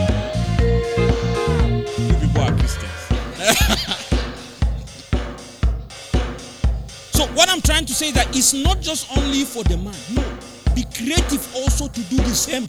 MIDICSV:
0, 0, Header, 1, 6, 480
1, 0, Start_track
1, 0, Tempo, 504202
1, 558, Time_signature, 4, 2, 24, 8
1, 12059, End_track
2, 0, Start_track
2, 0, Title_t, "Violin section"
2, 0, Program_c, 0, 48
2, 0, Note_on_c, 0, 68, 86
2, 0, Note_on_c, 0, 80, 98
2, 282, Note_off_c, 0, 68, 0
2, 283, Note_off_c, 0, 80, 0
2, 322, Note_on_c, 0, 65, 91
2, 324, Note_on_c, 0, 77, 93
2, 2440, Note_off_c, 0, 65, 0
2, 2441, Note_off_c, 0, 77, 0
2, 12059, End_track
3, 0, Start_track
3, 0, Title_t, "Vibraphone"
3, 0, Program_c, 1, 11
3, 0, Note_on_c, 1, 75, 99
3, 287, Note_off_c, 1, 75, 0
3, 571, Note_on_c, 1, 70, 127
3, 798, Note_off_c, 1, 70, 0
3, 809, Note_on_c, 1, 70, 108
3, 1535, Note_on_c, 1, 68, 73
3, 1544, Note_off_c, 1, 70, 0
3, 1972, Note_off_c, 1, 68, 0
3, 12059, End_track
4, 0, Start_track
4, 0, Title_t, "Horn section"
4, 0, Program_c, 2, 61
4, 921, Note_on_c, 2, 65, 90
4, 921, Note_on_c, 2, 72, 94
4, 922, Note_on_c, 2, 68, 84
4, 996, Note_off_c, 2, 65, 0
4, 996, Note_off_c, 2, 72, 0
4, 997, Note_off_c, 2, 68, 0
4, 1281, Note_on_c, 2, 65, 89
4, 1283, Note_on_c, 2, 68, 97
4, 1283, Note_on_c, 2, 72, 98
4, 1585, Note_off_c, 2, 65, 0
4, 1586, Note_off_c, 2, 68, 0
4, 1586, Note_off_c, 2, 72, 0
4, 12059, End_track
5, 0, Start_track
5, 0, Title_t, "Fingered electric bass"
5, 0, Program_c, 3, 33
5, 87, Note_on_c, 3, 44, 108
5, 168, Note_off_c, 3, 44, 0
5, 331, Note_on_c, 3, 34, 91
5, 411, Note_off_c, 3, 34, 0
5, 447, Note_on_c, 3, 33, 83
5, 528, Note_off_c, 3, 33, 0
5, 562, Note_on_c, 3, 34, 110
5, 729, Note_off_c, 3, 34, 0
5, 926, Note_on_c, 3, 34, 103
5, 1007, Note_off_c, 3, 34, 0
5, 1165, Note_on_c, 3, 34, 86
5, 1247, Note_off_c, 3, 34, 0
5, 1402, Note_on_c, 3, 39, 86
5, 1485, Note_off_c, 3, 39, 0
5, 1523, Note_on_c, 3, 46, 92
5, 1690, Note_off_c, 3, 46, 0
5, 1885, Note_on_c, 3, 46, 79
5, 1966, Note_off_c, 3, 46, 0
5, 2122, Note_on_c, 3, 34, 88
5, 2204, Note_off_c, 3, 34, 0
5, 2242, Note_on_c, 3, 34, 84
5, 2325, Note_off_c, 3, 34, 0
5, 2365, Note_on_c, 3, 33, 81
5, 2447, Note_off_c, 3, 33, 0
5, 12059, End_track
6, 0, Start_track
6, 0, Title_t, "Drums"
6, 75, Note_on_c, 9, 42, 62
6, 83, Note_on_c, 9, 36, 105
6, 86, Note_on_c, 9, 38, 118
6, 171, Note_off_c, 9, 42, 0
6, 179, Note_off_c, 9, 36, 0
6, 181, Note_off_c, 9, 38, 0
6, 315, Note_on_c, 9, 46, 59
6, 410, Note_off_c, 9, 46, 0
6, 559, Note_on_c, 9, 36, 127
6, 559, Note_on_c, 9, 42, 72
6, 654, Note_off_c, 9, 36, 0
6, 654, Note_off_c, 9, 42, 0
6, 792, Note_on_c, 9, 46, 53
6, 887, Note_off_c, 9, 46, 0
6, 1040, Note_on_c, 9, 36, 110
6, 1043, Note_on_c, 9, 42, 56
6, 1050, Note_on_c, 9, 38, 115
6, 1136, Note_off_c, 9, 36, 0
6, 1138, Note_off_c, 9, 42, 0
6, 1145, Note_off_c, 9, 38, 0
6, 1279, Note_on_c, 9, 46, 68
6, 1374, Note_off_c, 9, 46, 0
6, 1518, Note_on_c, 9, 36, 110
6, 1523, Note_on_c, 9, 42, 66
6, 1614, Note_off_c, 9, 36, 0
6, 1619, Note_off_c, 9, 42, 0
6, 1773, Note_on_c, 9, 46, 71
6, 1868, Note_off_c, 9, 46, 0
6, 1998, Note_on_c, 9, 48, 60
6, 2000, Note_on_c, 9, 36, 102
6, 2094, Note_off_c, 9, 48, 0
6, 2095, Note_off_c, 9, 36, 0
6, 2241, Note_on_c, 9, 45, 112
6, 2336, Note_off_c, 9, 45, 0
6, 2358, Note_on_c, 9, 43, 104
6, 2453, Note_off_c, 9, 43, 0
6, 2476, Note_on_c, 9, 36, 104
6, 2479, Note_on_c, 9, 49, 73
6, 2571, Note_off_c, 9, 36, 0
6, 2574, Note_off_c, 9, 49, 0
6, 2710, Note_on_c, 9, 46, 47
6, 2805, Note_off_c, 9, 46, 0
6, 2957, Note_on_c, 9, 36, 99
6, 2961, Note_on_c, 9, 42, 46
6, 2968, Note_on_c, 9, 38, 86
6, 3053, Note_off_c, 9, 36, 0
6, 3056, Note_off_c, 9, 42, 0
6, 3063, Note_off_c, 9, 38, 0
6, 3191, Note_on_c, 9, 46, 59
6, 3286, Note_off_c, 9, 46, 0
6, 3434, Note_on_c, 9, 42, 54
6, 3435, Note_on_c, 9, 36, 108
6, 3529, Note_off_c, 9, 42, 0
6, 3530, Note_off_c, 9, 36, 0
6, 3689, Note_on_c, 9, 46, 70
6, 3784, Note_off_c, 9, 46, 0
6, 3915, Note_on_c, 9, 42, 58
6, 3921, Note_on_c, 9, 36, 92
6, 3925, Note_on_c, 9, 38, 100
6, 4010, Note_off_c, 9, 42, 0
6, 4016, Note_off_c, 9, 36, 0
6, 4020, Note_off_c, 9, 38, 0
6, 4153, Note_on_c, 9, 46, 53
6, 4248, Note_off_c, 9, 46, 0
6, 4399, Note_on_c, 9, 36, 113
6, 4400, Note_on_c, 9, 42, 66
6, 4494, Note_off_c, 9, 36, 0
6, 4495, Note_off_c, 9, 42, 0
6, 4634, Note_on_c, 9, 46, 50
6, 4729, Note_off_c, 9, 46, 0
6, 4881, Note_on_c, 9, 36, 92
6, 4884, Note_on_c, 9, 42, 52
6, 4891, Note_on_c, 9, 38, 95
6, 4977, Note_off_c, 9, 36, 0
6, 4979, Note_off_c, 9, 42, 0
6, 4986, Note_off_c, 9, 38, 0
6, 5118, Note_on_c, 9, 46, 52
6, 5213, Note_off_c, 9, 46, 0
6, 5360, Note_on_c, 9, 36, 102
6, 5362, Note_on_c, 9, 42, 54
6, 5455, Note_off_c, 9, 36, 0
6, 5457, Note_off_c, 9, 42, 0
6, 5615, Note_on_c, 9, 46, 71
6, 5710, Note_off_c, 9, 46, 0
6, 5837, Note_on_c, 9, 42, 62
6, 5844, Note_on_c, 9, 36, 99
6, 5848, Note_on_c, 9, 38, 98
6, 5933, Note_off_c, 9, 42, 0
6, 5939, Note_off_c, 9, 36, 0
6, 5943, Note_off_c, 9, 38, 0
6, 6076, Note_on_c, 9, 46, 56
6, 6171, Note_off_c, 9, 46, 0
6, 6320, Note_on_c, 9, 42, 65
6, 6321, Note_on_c, 9, 36, 111
6, 6415, Note_off_c, 9, 42, 0
6, 6416, Note_off_c, 9, 36, 0
6, 6553, Note_on_c, 9, 46, 52
6, 6648, Note_off_c, 9, 46, 0
6, 6803, Note_on_c, 9, 36, 92
6, 6808, Note_on_c, 9, 42, 48
6, 6814, Note_on_c, 9, 38, 93
6, 6898, Note_off_c, 9, 36, 0
6, 6903, Note_off_c, 9, 42, 0
6, 6910, Note_off_c, 9, 38, 0
6, 7039, Note_on_c, 9, 46, 61
6, 7134, Note_off_c, 9, 46, 0
6, 7279, Note_on_c, 9, 36, 106
6, 7280, Note_on_c, 9, 42, 58
6, 7374, Note_off_c, 9, 36, 0
6, 7375, Note_off_c, 9, 42, 0
6, 7529, Note_on_c, 9, 46, 76
6, 7624, Note_off_c, 9, 46, 0
6, 7755, Note_on_c, 9, 42, 63
6, 7762, Note_on_c, 9, 36, 100
6, 7765, Note_on_c, 9, 38, 103
6, 7850, Note_off_c, 9, 42, 0
6, 7857, Note_off_c, 9, 36, 0
6, 7860, Note_off_c, 9, 38, 0
6, 7992, Note_on_c, 9, 46, 55
6, 8087, Note_off_c, 9, 46, 0
6, 8237, Note_on_c, 9, 42, 64
6, 8238, Note_on_c, 9, 36, 104
6, 8332, Note_off_c, 9, 42, 0
6, 8333, Note_off_c, 9, 36, 0
6, 8467, Note_on_c, 9, 46, 52
6, 8562, Note_off_c, 9, 46, 0
6, 8720, Note_on_c, 9, 36, 87
6, 8720, Note_on_c, 9, 42, 50
6, 8727, Note_on_c, 9, 38, 95
6, 8815, Note_off_c, 9, 36, 0
6, 8815, Note_off_c, 9, 42, 0
6, 8822, Note_off_c, 9, 38, 0
6, 8953, Note_on_c, 9, 46, 57
6, 9048, Note_off_c, 9, 46, 0
6, 9194, Note_on_c, 9, 42, 59
6, 9195, Note_on_c, 9, 36, 107
6, 9289, Note_off_c, 9, 42, 0
6, 9291, Note_off_c, 9, 36, 0
6, 9450, Note_on_c, 9, 46, 69
6, 9545, Note_off_c, 9, 46, 0
6, 9671, Note_on_c, 9, 42, 58
6, 9679, Note_on_c, 9, 36, 93
6, 9681, Note_on_c, 9, 38, 103
6, 9766, Note_off_c, 9, 42, 0
6, 9774, Note_off_c, 9, 36, 0
6, 9776, Note_off_c, 9, 38, 0
6, 9908, Note_on_c, 9, 46, 52
6, 10003, Note_off_c, 9, 46, 0
6, 10154, Note_on_c, 9, 36, 107
6, 10155, Note_on_c, 9, 42, 60
6, 10249, Note_off_c, 9, 36, 0
6, 10250, Note_off_c, 9, 42, 0
6, 10386, Note_on_c, 9, 46, 47
6, 10481, Note_off_c, 9, 46, 0
6, 10636, Note_on_c, 9, 36, 93
6, 10638, Note_on_c, 9, 42, 52
6, 10644, Note_on_c, 9, 38, 93
6, 10732, Note_off_c, 9, 36, 0
6, 10733, Note_off_c, 9, 42, 0
6, 10740, Note_off_c, 9, 38, 0
6, 10869, Note_on_c, 9, 46, 58
6, 10965, Note_off_c, 9, 46, 0
6, 11114, Note_on_c, 9, 36, 111
6, 11114, Note_on_c, 9, 42, 58
6, 11209, Note_off_c, 9, 36, 0
6, 11210, Note_off_c, 9, 42, 0
6, 11363, Note_on_c, 9, 46, 65
6, 11458, Note_off_c, 9, 46, 0
6, 11590, Note_on_c, 9, 42, 66
6, 11597, Note_on_c, 9, 36, 98
6, 11600, Note_on_c, 9, 38, 101
6, 11685, Note_off_c, 9, 42, 0
6, 11692, Note_off_c, 9, 36, 0
6, 11695, Note_off_c, 9, 38, 0
6, 11828, Note_on_c, 9, 46, 60
6, 11923, Note_off_c, 9, 46, 0
6, 12059, End_track
0, 0, End_of_file